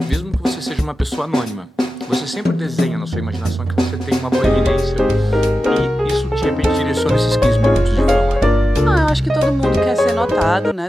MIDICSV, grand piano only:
0, 0, Header, 1, 2, 480
1, 0, Start_track
1, 0, Key_signature, -4, "minor"
1, 0, Tempo, 331492
1, 676, Time_signature, 4, 2, 24, 8
1, 15518, End_track
2, 0, Start_track
2, 0, Title_t, "Grand piano"
2, 0, Program_c, 0, 0
2, 6294, Note_on_c, 0, 72, 85
2, 6410, Note_on_c, 0, 56, 51
2, 6427, Note_on_c, 0, 60, 45
2, 6432, Note_on_c, 0, 63, 43
2, 6439, Note_on_c, 0, 75, 80
2, 6442, Note_on_c, 0, 67, 55
2, 6454, Note_off_c, 0, 72, 0
2, 6459, Note_on_c, 0, 68, 63
2, 6697, Note_off_c, 0, 56, 0
2, 6705, Note_off_c, 0, 60, 0
2, 6708, Note_off_c, 0, 63, 0
2, 6713, Note_off_c, 0, 67, 0
2, 6721, Note_off_c, 0, 75, 0
2, 6742, Note_off_c, 0, 68, 0
2, 6759, Note_on_c, 0, 73, 77
2, 6764, Note_on_c, 0, 68, 58
2, 6768, Note_on_c, 0, 67, 56
2, 7196, Note_off_c, 0, 73, 0
2, 7213, Note_off_c, 0, 67, 0
2, 7218, Note_on_c, 0, 56, 54
2, 7225, Note_on_c, 0, 60, 52
2, 7226, Note_off_c, 0, 68, 0
2, 7230, Note_on_c, 0, 72, 80
2, 7233, Note_on_c, 0, 63, 46
2, 7234, Note_on_c, 0, 67, 63
2, 7247, Note_on_c, 0, 68, 59
2, 7374, Note_off_c, 0, 56, 0
2, 7377, Note_off_c, 0, 60, 0
2, 7381, Note_off_c, 0, 63, 0
2, 7382, Note_off_c, 0, 67, 0
2, 7713, Note_on_c, 0, 70, 77
2, 7718, Note_off_c, 0, 72, 0
2, 7735, Note_on_c, 0, 67, 53
2, 7739, Note_on_c, 0, 63, 54
2, 8135, Note_off_c, 0, 68, 0
2, 8153, Note_off_c, 0, 70, 0
2, 8163, Note_on_c, 0, 58, 64
2, 8166, Note_off_c, 0, 63, 0
2, 8181, Note_on_c, 0, 60, 61
2, 8188, Note_on_c, 0, 63, 62
2, 8196, Note_on_c, 0, 70, 89
2, 8199, Note_on_c, 0, 68, 74
2, 8213, Note_on_c, 0, 66, 55
2, 8325, Note_off_c, 0, 67, 0
2, 8327, Note_off_c, 0, 58, 0
2, 8335, Note_off_c, 0, 60, 0
2, 8339, Note_off_c, 0, 63, 0
2, 8344, Note_off_c, 0, 68, 0
2, 8673, Note_on_c, 0, 68, 76
2, 8682, Note_off_c, 0, 70, 0
2, 8826, Note_off_c, 0, 68, 0
2, 8847, Note_on_c, 0, 68, 77
2, 8920, Note_off_c, 0, 68, 0
2, 9098, Note_off_c, 0, 66, 0
2, 9148, Note_on_c, 0, 69, 73
2, 9296, Note_off_c, 0, 69, 0
2, 9296, Note_on_c, 0, 49, 51
2, 9296, Note_on_c, 0, 60, 50
2, 9318, Note_on_c, 0, 63, 50
2, 9318, Note_on_c, 0, 69, 82
2, 9319, Note_off_c, 0, 60, 0
2, 9341, Note_on_c, 0, 60, 59
2, 9390, Note_off_c, 0, 69, 0
2, 9619, Note_off_c, 0, 60, 0
2, 9623, Note_off_c, 0, 63, 0
2, 9623, Note_on_c, 0, 69, 87
2, 9641, Note_on_c, 0, 60, 61
2, 9645, Note_on_c, 0, 63, 57
2, 10030, Note_off_c, 0, 49, 0
2, 10095, Note_on_c, 0, 70, 75
2, 10116, Note_off_c, 0, 69, 0
2, 10167, Note_off_c, 0, 70, 0
2, 10239, Note_off_c, 0, 60, 0
2, 10240, Note_off_c, 0, 63, 0
2, 10285, Note_on_c, 0, 72, 88
2, 10304, Note_on_c, 0, 63, 61
2, 10317, Note_on_c, 0, 68, 63
2, 10565, Note_off_c, 0, 72, 0
2, 10590, Note_on_c, 0, 72, 84
2, 10743, Note_on_c, 0, 73, 95
2, 10763, Note_off_c, 0, 72, 0
2, 11039, Note_off_c, 0, 73, 0
2, 11043, Note_on_c, 0, 60, 57
2, 11044, Note_off_c, 0, 63, 0
2, 11046, Note_off_c, 0, 68, 0
2, 11050, Note_on_c, 0, 61, 52
2, 11061, Note_on_c, 0, 73, 90
2, 11066, Note_on_c, 0, 63, 49
2, 11068, Note_on_c, 0, 68, 61
2, 11091, Note_on_c, 0, 65, 59
2, 11207, Note_off_c, 0, 60, 0
2, 11211, Note_off_c, 0, 61, 0
2, 11219, Note_off_c, 0, 63, 0
2, 11220, Note_off_c, 0, 68, 0
2, 11539, Note_on_c, 0, 60, 62
2, 11551, Note_on_c, 0, 61, 63
2, 11566, Note_on_c, 0, 68, 66
2, 11567, Note_on_c, 0, 63, 61
2, 11695, Note_off_c, 0, 60, 0
2, 11695, Note_off_c, 0, 68, 0
2, 11697, Note_off_c, 0, 73, 0
2, 11700, Note_on_c, 0, 77, 93
2, 11701, Note_off_c, 0, 61, 0
2, 11709, Note_off_c, 0, 63, 0
2, 11717, Note_on_c, 0, 68, 70
2, 11718, Note_on_c, 0, 73, 66
2, 11978, Note_off_c, 0, 65, 0
2, 12085, Note_off_c, 0, 73, 0
2, 12107, Note_on_c, 0, 73, 63
2, 12127, Note_off_c, 0, 77, 0
2, 12162, Note_off_c, 0, 68, 0
2, 12187, Note_off_c, 0, 73, 0
2, 12187, Note_on_c, 0, 58, 57
2, 12196, Note_on_c, 0, 74, 84
2, 12199, Note_on_c, 0, 65, 52
2, 12200, Note_on_c, 0, 62, 54
2, 12211, Note_on_c, 0, 70, 63
2, 12653, Note_off_c, 0, 58, 0
2, 12659, Note_off_c, 0, 65, 0
2, 12660, Note_off_c, 0, 62, 0
2, 12665, Note_off_c, 0, 70, 0
2, 12683, Note_on_c, 0, 58, 55
2, 12689, Note_on_c, 0, 62, 52
2, 12700, Note_on_c, 0, 65, 56
2, 12702, Note_on_c, 0, 69, 61
2, 12928, Note_off_c, 0, 74, 0
2, 12955, Note_off_c, 0, 58, 0
2, 12958, Note_off_c, 0, 62, 0
2, 12963, Note_off_c, 0, 65, 0
2, 12965, Note_off_c, 0, 69, 0
2, 13464, Note_on_c, 0, 75, 86
2, 13624, Note_off_c, 0, 75, 0
2, 13647, Note_on_c, 0, 73, 85
2, 13719, Note_off_c, 0, 73, 0
2, 13939, Note_on_c, 0, 60, 53
2, 13949, Note_on_c, 0, 56, 59
2, 13955, Note_on_c, 0, 63, 54
2, 13957, Note_on_c, 0, 72, 79
2, 13963, Note_on_c, 0, 67, 62
2, 14096, Note_off_c, 0, 60, 0
2, 14101, Note_off_c, 0, 56, 0
2, 14104, Note_off_c, 0, 63, 0
2, 14108, Note_off_c, 0, 67, 0
2, 14127, Note_off_c, 0, 72, 0
2, 14150, Note_on_c, 0, 72, 72
2, 14150, Note_on_c, 0, 75, 88
2, 14156, Note_on_c, 0, 68, 67
2, 14419, Note_off_c, 0, 75, 0
2, 14430, Note_off_c, 0, 68, 0
2, 14452, Note_on_c, 0, 68, 69
2, 14456, Note_on_c, 0, 73, 103
2, 14766, Note_off_c, 0, 73, 0
2, 14770, Note_on_c, 0, 71, 57
2, 14901, Note_off_c, 0, 71, 0
2, 14914, Note_off_c, 0, 68, 0
2, 14915, Note_off_c, 0, 72, 0
2, 14924, Note_on_c, 0, 63, 64
2, 14936, Note_on_c, 0, 68, 63
2, 14936, Note_on_c, 0, 72, 90
2, 15367, Note_off_c, 0, 72, 0
2, 15397, Note_off_c, 0, 63, 0
2, 15417, Note_on_c, 0, 70, 81
2, 15419, Note_on_c, 0, 63, 64
2, 15518, Note_off_c, 0, 63, 0
2, 15518, Note_off_c, 0, 68, 0
2, 15518, Note_off_c, 0, 70, 0
2, 15518, End_track
0, 0, End_of_file